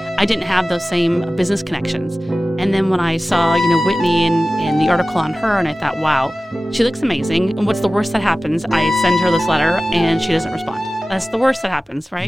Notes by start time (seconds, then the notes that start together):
Already playing: A2 E3 C4 F#4 C5 E5
0.29 E5
1.11 A2 E3 C4 F#4
1.16 B4
1.79 A2 E3 C4 F#4
1.84 C5
2.27 A2 E3 C4 F#4
2.32 B4
3.28 A2 A3 C4 G4 B5
3.33 B4
3.81 A2 A3 C4 G4
3.86 B4
3.99 A5
4.49 A2 A3 C4 G4
4.54 A4
4.67 G5
5.01 F#5
5.35 E5
5.68 E5
6.51 A2 A3 C4 G4
6.55 A4
7.18 A2 A3 C4 G4
7.23 A4
7.66 A2 A3 C4 G4
7.71 D5
8.67 A2 A3 E4 F#4 B5
8.72 C5
9.21 A2 A3 E4 F#4
9.25 C5
9.38 A5
9.88 A2 A3 E4 F#4
9.92 G#4
9.99 A4
10.05 F#5
10.73 A5
11.02 D#5
11.07 E5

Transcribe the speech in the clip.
I didn't have those same business connections. And then when I saw, you know, Whitney and, and the article on her, and I thought, wow, she looks amazing. And what's the worst that happens? I send her this letter and she doesn't respond. That's the worst that happens, right?